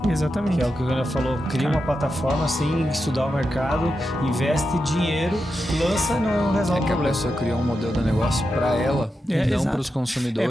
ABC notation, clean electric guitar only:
X:1
M:4/4
L:1/8
Q:1/4=106
K:none
V:1 name="Clean electric guitar"
E,, E, B, ^G, E B, E G, | [B,,^D,^G,B,^F]4- [B,,D,G,B,F] [B,,D,G,B,F] [B,,D,G,B,F]2 | [_E,F,_B,_E_B]4- [E,F,B,EB] [E,F,B,EB] [E,F,B,EB]2 | [_A,,_E,_A,C_E_A]4- [A,,E,A,CEA] [A,,E,A,CEA] [A,,E,A,CEA]2 |]